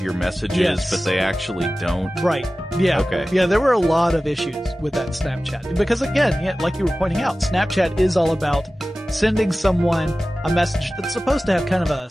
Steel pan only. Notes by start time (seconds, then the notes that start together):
1.05 C5
1.33 D#5
1.48 F5
1.63 G5
2.05 G5
2.17 G5
2.43 D5
2.58 D#5
2.72 D#5
3.01 C5
3.29 D5
3.56 F5
6.06 F5
6.32 G5
6.47 G#5
6.59 A#5
6.90 G5
7.16 F5
7.44 D#5
7.57 D5
7.69 D#5
7.97 G#5
9.94 C5
10.23 D#5
10.36 F5
10.49 G5
10.91 G5
11.04 G5
11.30 F5
11.58 D5
11.66 D5
11.75 D5
11.82 D5
11.89 D5
11.96 D5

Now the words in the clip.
your messages, Yes. but they actually don't? Right. Yeah. Okay. Yeah, there were a lot of issues with that Snapchat because again, yeah, like you were pointing out, Snapchat is all about sending someone a message that's supposed to have kind of a